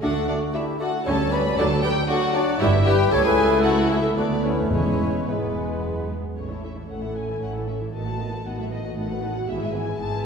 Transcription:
0.02 D2 A3 D4 F#4 A4 D5 F#5
0.28 A3 D4 F#4 D5
0.53 A3 E4 G4 D5 E5
0.79 A3 F#4 A4 D5 F#5
1.04 D2 G3 C#4 A4 C#5 A5
1.31 G3 B4 C#5 D5 B5
1.57 D2 F#3 D4 A4 D5 A5
1.82 F#3 G4 B4 D5 G5
2.07 F#3 D4 F#4 A4 D5 F#5
2.32 F#3 D4 F#4 D5
2.58 G1 G2 G3 E4 G4 E5
2.62 B4
2.84 G3 G4 B4 G5
3.10 C#2 A3 E4 A4 C#5 A5
3.23 G#4 B4 G#5
3.62 F#4 A4 F#5
3.90 E4 G#4 E5
4.16 D2 A3 B3 D4 F#4 B4 D5
4.42 C#4 E4 C#5
4.69 E1 E2 G#3 B3 C#4 E4 B4 C#5
5.26 G#2 G#3 B3 E4 B4
5.54 E2
5.82 F#2
6.09 G#2
6.35 A1 A2 A3 C#4 E4 C#5
6.50 E3 E4 A4 E5
6.63 A3 C#4 E4 C#5 E5
6.76 E3 E4 A4 E5
6.88 A1 A2 A3 C#4 E4 A4 C#5 F#5
7.02 E3 E4 A4 E5
7.15 A3 C#4 E4 C#5 G#5
7.29 E3 E4 A4 E5
7.40 A1 A2 A3 C#4 E4 C#5 F#5
7.54 E3 E4 A4 E5
7.67 A3 C#4 E4 C#5 E5
7.80 E3 E4 A4 E5
7.92 A1 A2 D#3 B3 F#4 A4 D#5 A5
8.05 F#3 A3 B4 F#5
8.18 D#3 B3 E4 A4 D#5
8.32 F#3 A3 B4 F#5
8.44 A1 A2 D#3 B3 F#4 A4 D#5 F#5
8.57 F#3 A3 B4 E5 F#5
8.70 D#3 B3 A4 D#5
8.84 F#3 A3 B4 F#5
8.95 A1 A2 D#3 B3 A4 D#5 F#5
9.10 F#3 A3 B4 F#5
9.22 D#3 B3 A4 D#5
9.34 F#3 A3 B4 F#5
9.48 G#1 G#2 E3 B3 G#4 E5
9.61 G#3 E4 B4 G#5
9.73 E3 B3 G#4 E5 G#5
9.87 G#3 E4 B4 G#5
9.98 G#1 G#2 E3 B3 G#4 E5 A5
10.12 G#3 E4 B4 G#5

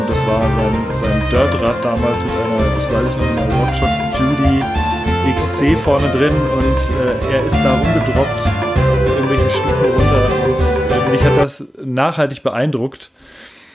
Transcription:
Already playing: A#3 D4 C5
0.00 D3
0.10 C2 G2 D#3 C4 D#4 A4, bodhran
0.27 D#3 C4 D#4 A4, bodhran
0.36 bodhran
0.41 C2 G2 D#3 C4 D#4 G4, bodhran
0.58 D#3 C4 D#4 A4, bodhran
0.72 D#2 G2 D#3 C4 D#4 A#4, bodhran
0.89 C2 D#3 C4 D#4 C5, bodhran
1.03 C2 G2 D#3 C4 D#4 D#5, bodhran
1.13 bodhran
1.20 D#3 C4 D#4, bodhran
1.34 F2 A2 F3 C4 F4 D5, bodhran
1.51 F3 C4 F4, bodhran
1.59 C5, bodhran
1.65 F2 A2 F3 C4 F4 C5, bodhran
1.82 F3 C4 F4, bodhran
1.96 A2 F3 C4 F4 A4, bodhran
2.13 F2 F3 C4 F4, bodhran
2.21 bodhran
2.27 F2 A2 F3 C4 F4 A4, bodhran
2.37 bodhran
2.44 F3 C4 F4, bodhran
2.58 C2 G2 D#3 C4 D#4 D5, bodhran
2.75 D#3 C4 D#4 D5, bodhran
2.89 C2 G2 D#3 C4 D#4 C5, bodhran
3.06 D#3 C4 D#4, bodhran
3.20 D#2 G2 D#3 C4 D#4 D#5, bodhran
3.37 C2 D#3 C4 D#4 F5, bodhran
3.50 C2 G2 D#3 C4 D#4 G5, bodhran
3.61 bodhran
3.67 D#3 C4 D#4 F5, bodhran
3.82 D2 A2 D3 A3 F4, bodhran
3.99 D3 A3 F4, bodhran
4.07 bodhran
4.13 D2 A2 D3 A3 F4 D5, bodhran
4.30 D3 A3 F4, bodhran
4.44 F2 A2 D3 A3 F4 F5, bodhran
4.61 D2 D3 A3 F4 G5, bodhran
4.74 D#2 A2 D3 A3 F4 A5, bodhran
4.84 bodhran
4.92 D3 A3 F4
5.05 F2 A2 F3 C4 F4 A4, bodhran
5.23 F3 C4 F4
5.30 bodhran
5.36 F2 A2 F3 C4 F4, bodhran
5.54 F3 C4 F4, bodhran
5.67 A2 F3 C4 F4 A4, bodhran
5.84 F2 F3 C4 F4 C5, bodhran
5.98 F2 A2 F3 C4 F4 D#5, bodhran
6.15 F3 C4 F4 D5
6.28 C2 G2 D#3 C4 D#4 C5, bodhran
6.46 D#3 C4 D#4, bodhran
6.54 bodhran
6.60 C2 G2 D#3 C4 D#4, bodhran
6.76 D#3 C4 D#4, bodhran
6.90 A1 A2 G3 C#4 E4, bodhran
7.07 A1 G3 C#4 E4, bodhran
7.21 A1 A2 G3 C#4 E4, bodhran
7.31 bodhran
7.38 G3 C#4 E4, bodhran
7.52 D2 A2 D3 D4 F4 F5, bodhran
7.70 D3 D4 F4, bodhran
7.83 A1 A2 D3 D4 F4 E5, bodhran
8.01 D3 D4 F4 E5, bodhran
8.14 A1 A2 D3 D4 F4 D5, bodhran
8.26 D5
8.31 D3 D4 F4
8.36 D5
8.45 G2 A2 D3 D4 F4 F5, bodhran
8.61 D3 D4 F4 D5, bodhran
8.76 C2 G2 E3 C4 G4 C5, bodhran
8.92 E3 C4 G4 B4
9.06 G2 E3 C4 G4 C5, bodhran
9.23 E3 C4 G4 D5, bodhran
9.36 G2 E3 C4 G4 C5, bodhran
9.54 E3 C4 G4 A4, bodhran
9.67 C2 G2 E3 C4 G4 B4, bodhran
9.84 E3 C4 G4 C5, bodhran
9.98 G1 A2 D3 B3 G4 D5, bodhran
10.14 D3 B3 G4, bodhran
10.28 D2 A2 D3 B3 G4 C5, bodhran
10.45 D3 B3 G4, bodhran
10.59 D2 A2 D3 B3 G4 B4, bodhran
10.75 D3 B3 G4, bodhran
10.89 G1 A2 D3 B3 G4 D5, bodhran
11.05 D3 B3 G4 B4, bodhran
11.20 C2 G2 E3 C4 G4 A4, bodhran
11.37 C4 G4, bodhran

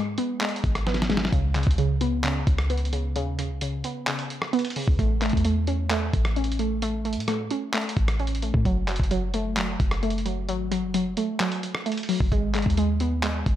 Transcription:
Already playing: G#2 G#3 B3
0.18 B3, closed hi-hat
0.41 G#3, clap, closed hi-hat
0.49 closed hi-hat
0.56 closed hi-hat
0.64 G#1, kick, closed hi-hat
0.75 cross-stick, closed hi-hat
0.87 B3, snare, closed hi-hat
0.94 snare, closed hi-hat
1.02 snare, closed hi-hat
1.10 G#3, snare, closed hi-hat
1.17 snare
1.25 snare
1.32 C#2 C#3, kick, closed hi-hat
1.55 C#3, clap, closed hi-hat
1.63 C#2, kick, closed hi-hat
1.71 closed hi-hat
1.78 C#3, closed hi-hat
2.01 B3, closed hi-hat
2.24 C#3, clap, closed hi-hat
2.47 C#2, kick, closed hi-hat
2.58 cross-stick, closed hi-hat
2.70 B3, closed hi-hat
2.78 closed hi-hat
2.85 closed hi-hat
2.93 C#3, closed hi-hat
3.16 D#2 C#3, closed hi-hat
3.39 C#3, closed hi-hat
3.50 C#2
3.61 C#3, closed hi-hat
3.84 B3, closed hi-hat
4.07 C#3, clap, closed hi-hat
4.19 closed hi-hat
4.30 closed hi-hat
4.42 cross-stick
4.53 B3, closed hi-hat
4.59 closed hi-hat
4.65 closed hi-hat
4.70 closed hi-hat
4.76 C#3, open hi-hat
4.88 C#2, kick
4.99 A1 A3, kick, closed hi-hat
5.22 A3, clap, closed hi-hat
5.29 E2, kick, closed hi-hat
5.37 closed hi-hat
5.45 A3, closed hi-hat
5.67 C#4, closed hi-hat
5.90 A3, clap, closed hi-hat
6.13 A1, kick, closed hi-hat
6.25 cross-stick, closed hi-hat
6.36 C#4, closed hi-hat
6.44 closed hi-hat
6.52 closed hi-hat
6.59 A3, closed hi-hat
6.82 A3, closed hi-hat
7.05 A3, closed hi-hat
7.13 A2, closed hi-hat
7.20 closed hi-hat
7.28 A3, cross-stick, closed hi-hat
7.51 C#4, closed hi-hat
7.74 A3, clap, closed hi-hat
7.81 closed hi-hat
7.89 closed hi-hat
7.97 A1, kick, closed hi-hat
8.08 cross-stick, closed hi-hat
8.20 C#4, closed hi-hat
8.27 closed hi-hat
8.35 closed hi-hat
8.42 A3, closed hi-hat
8.54 A2, kick
8.65 F#1 F#3, kick, closed hi-hat
8.88 F#3, clap, closed hi-hat
8.96 F#1, kick, closed hi-hat
9.03 closed hi-hat
9.11 F#3, closed hi-hat
9.34 A3, closed hi-hat
9.57 F#3, clap, closed hi-hat
9.80 F#1, kick, closed hi-hat
9.91 cross-stick, closed hi-hat
10.03 A3, closed hi-hat
10.10 closed hi-hat
10.18 closed hi-hat
10.26 F#3, closed hi-hat
10.49 G#1 F#3, closed hi-hat
10.72 F#3, closed hi-hat
10.83 F#1
10.94 F#3, closed hi-hat
11.17 A3, closed hi-hat
11.40 F#3, clap, closed hi-hat
11.52 closed hi-hat
11.63 closed hi-hat
11.75 cross-stick
11.86 A3, closed hi-hat
11.92 closed hi-hat
11.97 closed hi-hat
12.03 closed hi-hat
12.09 F#3, open hi-hat
12.20 F#1, kick
12.32 G#1 G#3, kick, closed hi-hat
12.55 G#3, clap, closed hi-hat
12.62 D#2, kick, closed hi-hat
12.70 closed hi-hat
12.77 G#3, closed hi-hat
13.00 B3, closed hi-hat
13.23 G#3, clap, closed hi-hat
13.46 G#1, kick, closed hi-hat

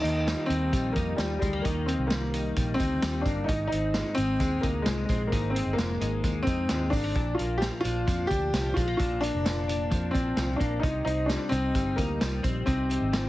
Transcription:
Already playing: D#3 D#4
0.01 D#2 A#3 D#4, closed hi-hat
0.27 G3, snare, closed hi-hat, tambourine
0.46 D#2 C4 D#4, closed hi-hat
0.50 tambourine
0.72 A#1 G3, kick, closed hi-hat, tambourine
0.93 F2 A#3 D#4, kick, closed hi-hat
0.98 tambourine
1.16 D#2 G3, snare, closed hi-hat, tambourine
1.39 D2 G3 G#3, kick, closed hi-hat, tambourine
1.53 A#3
1.62 D#2 D#3 A#3 D#4, kick, closed hi-hat, tambourine
1.86 A#3 C4, closed hi-hat, tambourine
1.98 C2
2.07 G3 A#3, snare, closed hi-hat, tambourine
2.34 D#4, closed hi-hat, tambourine
2.56 A#1 G3, kick, closed hi-hat, tambourine
2.74 C4
2.79 D2 D#4, kick, closed hi-hat, tambourine
3.02 D#2 G3, snare, closed hi-hat, tambourine
3.21 A#3 D4
3.26 G1, kick, closed hi-hat, tambourine
3.44 G#2 D#4
3.48 G#1 D#4, kick, closed hi-hat
3.67 C4 D#4
3.72 G#1, closed hi-hat, tambourine
3.94 G#3, snare, closed hi-hat, tambourine
4.15 G#1 C4 D#4, closed hi-hat, tambourine
4.40 D#2 G#3, kick, closed hi-hat, tambourine
4.61 D2 A#3 D#4, kick, closed hi-hat, tambourine
4.82 C2 G#3, snare, closed hi-hat, tambourine
4.86 G#3
5.05 G#3, tambourine
5.09 A#1 C4, kick, closed hi-hat
5.27 A#3
5.32 G#1 G#2 D#4, kick, closed hi-hat, tambourine
5.50 C4
5.55 C4, closed hi-hat
5.66 G1
5.73 A#3
5.78 G#3, snare, closed hi-hat, tambourine
6.01 G#1 D#4, closed hi-hat, tambourine
6.24 D#2 G#3, kick, closed hi-hat, tambourine
6.43 C4
6.47 F2 D#4, kick, closed hi-hat, tambourine
6.69 D#2 G#3, snare, closed hi-hat, tambourine
6.90 G#1 A#3 D4, kick, open hi-hat, tambourine
7.04 C4
7.15 A#1 A#2 D4, kick, closed hi-hat
7.35 A#3 F4
7.39 A#1, closed hi-hat, tambourine
7.58 F3 G4
7.62 snare, closed hi-hat, tambourine
7.81 A#1 D4 F4
7.85 closed hi-hat, tambourine
8.07 F2 F3, kick, closed hi-hat, tambourine
8.27 D2 D4 G4, kick, closed hi-hat, tambourine
8.53 C2 F3, snare, closed hi-hat, tambourine
8.74 A#1 G#3 F4, kick, closed hi-hat, tambourine
8.88 A#3
8.97 A#1 A#2 D4 F4, kick, closed hi-hat
9.21 A#3 D4, closed hi-hat, tambourine
9.34 F1
9.45 F3, snare, closed hi-hat, tambourine
9.68 D4, closed hi-hat, tambourine
9.90 F2 F3, kick, closed hi-hat, tambourine
10.11 A#1 C4 D4, kick, closed hi-hat
10.15 tambourine
10.37 C2 F3, snare, closed hi-hat, tambourine
10.56 A#1 A#3 D4
10.61 kick, closed hi-hat, tambourine
10.80 C2 C3 D#4, kick, closed hi-hat, tambourine
11.05 C2 C4 D#4, closed hi-hat
11.26 G3 D4, snare, closed hi-hat
11.30 tambourine
11.49 C2 C4 D#4, closed hi-hat, tambourine
11.74 G1 G3, kick, closed hi-hat, tambourine
11.96 D2 A#3 D#4, kick, closed hi-hat, tambourine
12.21 C2 G3, snare, closed hi-hat, tambourine
12.43 A#1 C4, kick, closed hi-hat, tambourine
12.66 C2 C3 C4 D#4, kick, closed hi-hat, tambourine
12.89 C4, closed hi-hat, tambourine
13.01 G#1
13.12 G3, snare, closed hi-hat, tambourine

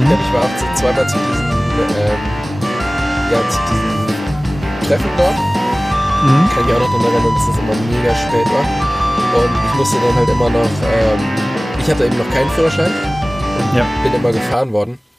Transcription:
0.05 G2 D3 G3 A#5, kick, crash, tambourine
0.24 kick, tambourine
0.41 B2 F#3 B3 G5, snare, open hi-hat, tambourine
0.59 F3 C4 F4 A#5, kick, tambourine
0.77 A2 E3 A3 G5, kick, open hi-hat
0.95 G2 D3 F5, tambourine
1.14 G2 D3 G3 D5, snare, tambourine
1.33 F5, kick, tambourine
1.51 G2 D3 D5, kick, open hi-hat, tambourine
1.70 G2 D3 G3, kick, tambourine
1.89 G2 D3, snare, open hi-hat, tambourine
2.07 D3 A3 D4, kick, tambourine
2.25 kick, open hi-hat
2.43 G2 D3, tambourine
2.61 B2 F#3 B3 D5, snare, open hi-hat, tambourine
2.79 G2 D3 G3 F5, kick, tambourine
2.97 G2 D3 G3, kick, tambourine, crash
3.16 kick, tambourine
3.33 B2 F#3 B3 D5, snare, open hi-hat, tambourine
3.52 F3 C4 F4 D5, kick, tambourine
3.69 A2 E3 A3 D5, kick, open hi-hat
3.89 G2 D3, tambourine
4.07 G2 D3 G3, snare, open hi-hat, tambourine
4.27 kick, tambourine
4.44 G2 D3, kick, open hi-hat, tambourine
4.61 G2 D3 G3, kick, tambourine
4.81 G2 D3, snare, open hi-hat, tambourine
4.99 D3 A3 D4, kick, tambourine
5.18 G5, kick, open hi-hat, tambourine
5.36 G2 D3 A#5, tambourine
5.54 B2 F#3 B3, snare, open hi-hat, tambourine
5.73 G2 D3 G3 G5, kick, tambourine
5.91 G2 D3 G3 D6, kick, crash, tambourine
6.09 D6, kick, tambourine
6.27 B2 F#3 B3, snare, open hi-hat, tambourine
6.46 F3 C4 F4, kick, tambourine
6.64 A2 E3 A3 D6, kick, open hi-hat
6.82 G2 D3 B5, tambourine
7.00 G2 D3 G3, snare, open hi-hat, tambourine
7.18 kick, tambourine
7.36 G2 D3, kick, open hi-hat, tambourine
7.54 G2 D3 G3, kick, tambourine
7.72 G2 D3, snare, open hi-hat, tambourine
7.91 D3 A3 D4, kick, tambourine
8.09 G5, kick, open hi-hat
8.28 G2 D3 A#5, tambourine
8.46 B2 F#3 B3, snare, open hi-hat, tambourine
8.64 G2 D3 G3 G5, kick, tambourine
8.82 G2 D3 G3 D6, kick, tambourine, crash
9.00 D6, kick, tambourine
9.18 B2 F#3 B3, snare, open hi-hat, tambourine
9.36 F3 C4 F4, kick, tambourine
9.54 A2 E3 A3 D6, kick, open hi-hat
9.73 G2 D3 B5, tambourine
9.91 G2 D3 G3, snare, open hi-hat, tambourine
10.10 kick, tambourine
10.27 G2 D3, kick, open hi-hat, tambourine
10.46 G2 D3 G3, kick, tambourine
10.63 G2 D3, snare, open hi-hat, tambourine
10.82 B2 F#3 B3, kick, tambourine
11.00 G2 D3 G3, kick, snare, tambourine
11.19 C3 G3 C4, tambourine
11.37 snare, tambourine
11.55 B2 F#3 B3, snare, tambourine
11.73 G2 D3 G3, kick, open hi-hat, tambourine
11.85 tambourine
11.93 kick, tambourine
12.03 tambourine
12.11 B2 F#3 B3, snare, open hi-hat, tambourine
12.30 F3 C4 F4 A#4, kick, tambourine
12.39 tambourine
12.48 A2 E3 A3 D5, kick, open hi-hat
12.67 G2 D3 F5, tambourine
12.85 G2 D3 G3, snare, open hi-hat, tambourine
12.95 tambourine
13.03 G5, kick, tambourine
13.12 tambourine
13.21 G2 D3 D5, kick, open hi-hat, tambourine
13.30 tambourine
13.39 G2 D3 G3 D5, kick, tambourine
13.50 tambourine
13.59 G2 D3 G4, snare, open hi-hat, tambourine
13.78 D3 A3 D4 A4, kick, tambourine
13.87 tambourine
13.96 kick, open hi-hat
14.15 G2 D3, tambourine
14.24 tambourine
14.32 B2, snare, open hi-hat, tambourine
14.36 F#3 B3
14.43 tambourine

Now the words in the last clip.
Ich glaube, ich war auch so zweimal zu diesen, ähm, ja, zu diesen Treffen dort. Mhm. Kann ich mich auch noch daran erinnern, dass das immer mega spät war. Und ich musste dann halt immer noch, ähm, ich hatte eben noch keinen Führerschein und ja. bin immer gefahren worden.